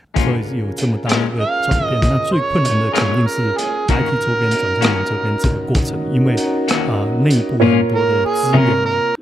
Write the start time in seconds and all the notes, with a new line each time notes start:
0.14 A#2 G#3 C#4 D4 F4 F#4 A4 B4, kick, closed hi-hat
0.47 C#4 F4 G#4 A#4
0.78 closed hi-hat
1.07 A#2 G#3 C#4 F4, closed hi-hat
1.12 cross-stick
1.41 F5
1.71 kick, closed hi-hat
1.85 D#5
2.02 D#5, kick, closed hi-hat
2.32 C#5
2.65 closed hi-hat
2.93 A#2 G#3 C#4 F4 G#4 A#4 C#5, closed hi-hat
2.98 cross-stick
3.26 A#4
3.57 G#4, closed hi-hat
3.88 D#3 A#3 C#4 D#4 F#4 A#4, kick, closed hi-hat
4.51 closed hi-hat
4.81 D#3 A#3 C#4 F#4, cross-stick, closed hi-hat
5.44 kick, closed hi-hat
5.75 kick, closed hi-hat
6.37 closed hi-hat
6.68 D#3 A#3 C#4 F#4, cross-stick, closed hi-hat
7.30 closed hi-hat
7.60 A#2 A#3 C#4 F4 A#4 C#5
7.94 A#4
8.25 G#4
8.53 A#2 C3 A#3 C#4 F4
8.57 A#4
8.86 A#4